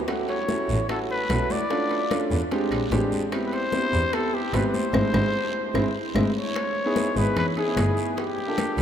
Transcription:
0.07 grand piano A3 C#4 E4 F#4, high bongo, high conga, high timbale, long guiro, claves
0.28 trumpet C#5, high bongo, high conga, high timbale
0.48 grand piano A3 C#4 E4 F#4, high bongo, high conga, low timbale, short guiro
0.69 double bass A1, high conga, short guiro
0.89 grand piano A3 C#4 E4 F#4, trumpet A4, high bongo, high conga, high timbale, long guiro, claves
1.10 trumpet B4, high bongo, high conga
1.29 double bass B1, grand piano A3 C#4 E4 F#4, high bongo, low bongo, high conga, high timbale, low timbale, short guiro, claves
1.50 trumpet D5, high bongo, high conga, short guiro
1.70 grand piano A3 C#4 D4 F4, high bongo, high conga, high timbale, long guiro
1.91 high bongo, high conga, high timbale
2.10 grand piano A3 C#4 D4 F4, high bongo, high conga, high timbale, low timbale, short guiro, claves
2.31 double bass E2, high conga, short guiro
2.51 grand piano G#3 C4 D4 G4, high bongo, high conga, high timbale, long guiro
2.71 double bass A#1, high conga, high timbale, claves
2.92 double bass A1, grand piano G#3 C4 D4 G4, high bongo, low bongo, high conga, high timbale, low timbale, short guiro
3.12 high bongo, high conga, short guiro
3.32 grand piano B3 C4 E4 G4, high bongo, high conga, high timbale, long guiro, claves
3.46 trumpet B4
3.52 trumpet C5, high bongo, high conga, high timbale
3.72 grand piano B3 C4 E4 G4, high bongo, high conga, low timbale, short guiro
3.93 double bass E2, high conga, short guiro
4.12 grand piano B3 C4 E4 G4, trumpet A4, high bongo, high conga, high timbale, long guiro, claves
4.33 trumpet G4, high bongo, high conga
4.53 double bass G#1, grand piano B3 C4 E4 G4, trumpet B4, high bongo, low bongo, high conga, high timbale, low timbale, short guiro, claves
4.67 trumpet B4
4.74 trumpet C5, high bongo, high conga, short guiro
4.93 double bass G#1, grand piano G#3 C4 E4, high bongo, high conga, high timbale, long guiro, claves
5.14 double bass G#1, grand piano G#3 C4 E4, high bongo, high conga, high timbale, long guiro, claves
5.74 double bass G#1, grand piano G#3 C4 E4, high bongo, high conga, high timbale, long guiro, claves
6.15 double bass G#1, grand piano G#3 C4 E4, high bongo, high conga, high timbale, long guiro, claves
6.36 trumpet C#5
6.56 high bongo, high conga, high timbale, claves
6.76 high conga
6.85 grand piano B3 D#4 E4 G#4
6.96 high bongo, high conga, high timbale, short guiro
7.15 double bass G#1, grand piano B3 D#4 E4 G#4, trumpet B4, high conga, short guiro
7.36 trumpet B4, high bongo, high conga, low conga, high timbale, long guiro, claves
7.56 grand piano B3 D#4 E4 G#4, trumpet G#4, high conga, high timbale
7.66 grand piano B3 D#4 E4 G#4
7.77 double bass G1, high bongo, low bongo, high conga, high timbale, short guiro, claves
7.97 high conga, short guiro
8.17 trumpet G4, high bongo, high conga, high timbale, long guiro
8.38 high bongo, high conga
8.47 grand piano A#3 D4 F4 A4
8.58 high bongo, high conga, high timbale, short guiro, claves
8.78 double bass C2, high bongo, high conga, high timbale, short guiro

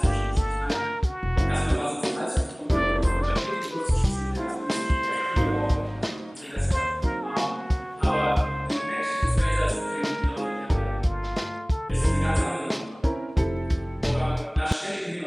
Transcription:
0.03 upright bass G1, upright piano A3 A#3 D4 F4, muted trumpet G4, kick, closed hi-hat
0.36 muted trumpet A4, kick, closed hi-hat
0.69 muted trumpet A#4, snare, closed hi-hat
1.03 muted trumpet F#4, kick, closed hi-hat
1.23 upright bass E1
1.36 upright bass F#1, upright piano A#3 C4 C#4 E4, kick, closed hi-hat
1.69 upright piano A#3 C4 C#4 F#4, kick, closed hi-hat
2.03 upright piano A#3 C4 C#4 F#4, snare, closed hi-hat
2.37 kick, closed hi-hat
2.69 upright bass F1, upright piano G3 A3 C4 E4, muted trumpet D5, kick, closed hi-hat
3.02 muted trumpet C5, kick, closed hi-hat
3.23 muted trumpet D5, snare
3.35 muted trumpet C5, snare, closed hi-hat
3.70 muted trumpet B4, open hi-hat
3.89 upright bass E1, muted trumpet A4, kick
4.04 upright bass C2, muted trumpet G4, kick, closed hi-hat
4.35 upright piano G3 A3 C4 E4, muted trumpet F4, closed hi-hat
4.57 muted trumpet C5
4.69 upright piano G3 A3 C4 E4, snare, closed hi-hat
4.90 kick
5.03 closed hi-hat
5.36 upright bass G#1, upright piano F#3 A#3 C4 D#4, kick, closed hi-hat
5.69 kick, closed hi-hat
6.03 snare, closed hi-hat
6.37 closed hi-hat
6.56 upright bass F#1
6.71 upright bass D#2, muted trumpet C5, kick, closed hi-hat
7.02 upright piano F#3 A#3 C4 D#4, muted trumpet A#4, kick, closed hi-hat
7.23 muted trumpet G#4
7.36 upright piano F#3 A#3 C4 F5, muted trumpet F#4, snare, closed hi-hat
7.70 kick, closed hi-hat
8.02 upright bass C#2, upright piano G#3 C4 D#4 F4, muted trumpet C5, kick, closed hi-hat
8.36 muted trumpet C5, kick, closed hi-hat
8.70 muted trumpet C#5, snare, closed hi-hat
9.03 open hi-hat
9.23 upright bass A#1, kick
9.38 upright bass G#1, muted trumpet C5, kick, closed hi-hat
9.69 upright piano G#3 C4 D#4 G#4, muted trumpet A#4, closed hi-hat
10.04 snare, closed hi-hat
10.24 kick
10.36 upright piano G#3 C4 D#4 F4, muted trumpet G#4, closed hi-hat
10.69 upright bass G1, upright piano A#3 D4 F4 A4, muted trumpet G4, kick, closed hi-hat
11.03 muted trumpet F4, kick, closed hi-hat
11.23 snare
11.36 snare, closed hi-hat
11.70 muted trumpet A4, kick, closed hi-hat
11.89 upright bass E1, muted trumpet C5
12.03 upright bass F#1, upright piano C4 C#4 E4 A#4, kick, closed hi-hat
12.36 upright piano C4 C#4 E4 G#4, kick, closed hi-hat
12.70 snare, closed hi-hat
13.03 upright piano C4 C#4 E4 A#4, kick, closed hi-hat
13.36 upright bass F1, upright piano C4 E4 G4 A4, kick, closed hi-hat
13.70 kick, closed hi-hat
14.03 upright bass E1, snare, closed hi-hat
14.37 closed hi-hat
14.56 kick

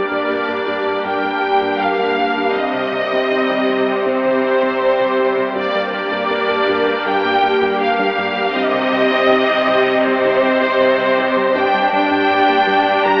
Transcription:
Already playing: cello section G2, analog synth pad G3 D4 G4 A#4, viola section A#3 G4, violin section D5
0.11 analog synth bass G2, synth arpeggio sound G3
0.30 analog synth bass G2, synth arpeggio sound A#3
0.48 analog synth bass G2, synth arpeggio sound A#3
0.67 analog synth bass G2, synth arpeggio sound G3
0.86 analog synth bass G2
1.05 analog synth bass G2, synth arpeggio sound G3, violin section G5
1.24 analog synth bass G2, synth arpeggio sound A#3
1.43 analog synth bass G2, synth arpeggio sound G4
1.62 analog synth bass G2, synth arpeggio sound G3
1.79 analog synth bass G2, synth arpeggio sound G4, violin section F5
1.99 analog synth bass G3, synth arpeggio sound D4
2.18 analog synth bass G2, synth arpeggio sound G3
2.37 analog synth bass G3, synth arpeggio sound D4
2.54 analog synth bass C2, cello section C3, synth arpeggio sound C3, analog synth pad C4 C5, viola section C4, violin section D#5
2.74 analog synth bass C3
2.92 analog synth bass C3
3.12 analog synth bass C2, synth arpeggio sound C3
3.30 analog synth bass C2, synth arpeggio sound D#3
3.49 analog synth bass C2, synth arpeggio sound D#3
3.68 analog synth bass C2, synth arpeggio sound C3
3.87 analog synth bass C2
4.05 analog synth bass C2, synth arpeggio sound C3, violin section C5
4.24 analog synth bass C2, synth arpeggio sound D#3
4.43 analog synth bass C2, synth arpeggio sound C4
4.63 analog synth bass C2, synth arpeggio sound C3
4.81 analog synth bass C2, synth arpeggio sound C4
5.00 analog synth bass C3, synth arpeggio sound G3
5.18 analog synth bass C2, synth arpeggio sound C3
5.37 analog synth bass C3, synth arpeggio sound G3
5.54 analog synth bass G2, cello section G2, analog synth pad G3 D4 G4 A#4, synth arpeggio sound G3, viola section A#3 G4, violin section D5, taiko
5.75 analog synth bass G3
5.93 analog synth bass G3, violin section D5
6.11 analog synth bass G2, synth arpeggio sound G3
6.30 analog synth bass G2, synth arpeggio sound A#3
6.49 analog synth bass G2, synth arpeggio sound A#3
6.68 analog synth bass G2, synth arpeggio sound G3
6.87 analog synth bass G2
7.06 analog synth bass G2, synth arpeggio sound G3, violin section G5
7.24 analog synth bass G2, synth arpeggio sound A#3
7.43 analog synth bass G2, synth arpeggio sound G4
7.61 analog synth bass G2, synth arpeggio sound G3
7.81 analog synth bass G2, synth arpeggio sound G4, violin section F5
7.99 analog synth bass G3, synth arpeggio sound D4
8.18 analog synth bass G2, synth arpeggio sound G3
8.37 analog synth bass G3, synth arpeggio sound D4
8.55 analog synth bass C2, synth arpeggio sound C3, cello section C3, viola section C4, analog synth pad C4 D#5, violin section D#5
8.74 analog synth bass C3
8.92 analog synth bass C3
9.11 analog synth bass C2, synth arpeggio sound C3
9.30 analog synth bass C2, synth arpeggio sound D#3
9.48 analog synth bass C2, synth arpeggio sound D#3
9.68 analog synth bass C2, synth arpeggio sound C3
9.86 analog synth bass C2
10.05 analog synth bass C2, synth arpeggio sound C3, violin section C5
10.24 analog synth bass C2, synth arpeggio sound D#3
10.43 analog synth bass C2, synth arpeggio sound C4
10.61 analog synth bass C2, synth arpeggio sound C3
10.80 analog synth bass C2, synth arpeggio sound C4
10.97 analog synth bass C3, synth arpeggio sound G3
11.17 analog synth bass C2, synth arpeggio sound C3
11.36 analog synth bass C3, synth arpeggio sound G3
11.55 analog synth bass G2, cello section G2, synth arpeggio sound G3, analog synth pad G3 D4 G4 D5, viola section D4 G4, violin section G5, taiko
11.74 analog synth bass G3
11.93 analog synth bass G3, violin section G5
12.11 analog synth bass G2, synth arpeggio sound G3
12.30 analog synth bass G2, synth arpeggio sound A#3
12.49 analog synth bass G2, synth arpeggio sound A#3
12.67 analog synth bass G2, synth arpeggio sound G3
12.86 analog synth bass G2
13.06 analog synth bass G2, synth arpeggio sound G3, violin section A#5

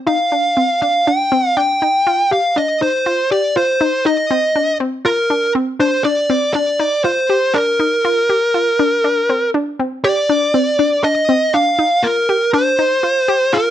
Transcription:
0.07 synth arpeggio sound D#4, lead electric guitar F5
0.32 synth arpeggio sound D4
0.57 synth arpeggio sound C4
0.82 synth arpeggio sound D4, lead electric guitar F5
1.07 synth arpeggio sound D4, lead electric guitar G5
1.32 synth arpeggio sound C4
1.57 synth arpeggio sound D4, lead electric guitar G5
1.82 synth arpeggio sound D#4
2.07 synth arpeggio sound F4
2.31 synth arpeggio sound G4, lead electric guitar F5
2.56 synth arpeggio sound D4, lead electric guitar D#5
2.81 synth arpeggio sound D#4, lead electric guitar C5
3.06 synth arpeggio sound F4
3.31 synth arpeggio sound G4, lead electric guitar D5
3.56 synth arpeggio sound F4, lead electric guitar C5
3.81 synth arpeggio sound D#4
4.06 synth arpeggio sound D#4, lead electric guitar D#5
4.31 synth arpeggio sound C4
4.56 synth arpeggio sound D4
4.80 synth arpeggio sound C4
5.05 synth arpeggio sound F4, lead electric guitar A#4
5.30 synth arpeggio sound D4
5.55 synth arpeggio sound C4
5.80 synth arpeggio sound D4, lead electric guitar C5
6.04 synth arpeggio sound D4, lead electric guitar D5
6.30 synth arpeggio sound C4
6.54 synth arpeggio sound D4, lead electric guitar D5
6.80 synth arpeggio sound D#4
7.04 synth arpeggio sound F4, lead electric guitar C5
7.30 synth arpeggio sound G4
7.54 synth arpeggio sound D4, lead electric guitar A#4
7.80 synth arpeggio sound D#4
8.05 synth arpeggio sound F4
8.29 synth arpeggio sound G4
8.54 synth arpeggio sound F4
8.79 synth arpeggio sound D4
9.04 synth arpeggio sound D4
9.29 synth arpeggio sound C4
9.54 synth arpeggio sound D4
9.79 synth arpeggio sound C4
10.04 synth arpeggio sound G4, lead electric guitar D5
10.29 synth arpeggio sound D4
10.54 synth arpeggio sound C4
10.79 synth arpeggio sound D4
11.04 synth arpeggio sound D4, lead electric guitar D#5
11.29 synth arpeggio sound C4
11.54 synth arpeggio sound D4, lead electric guitar F5
11.79 synth arpeggio sound D#4
12.03 synth arpeggio sound F4, lead electric guitar A#4
12.29 synth arpeggio sound G4
12.54 synth arpeggio sound D4, lead electric guitar C5
12.79 synth arpeggio sound D#4
13.03 synth arpeggio sound F4
13.28 synth arpeggio sound G4
13.53 synth arpeggio sound F4, lead electric guitar A#4

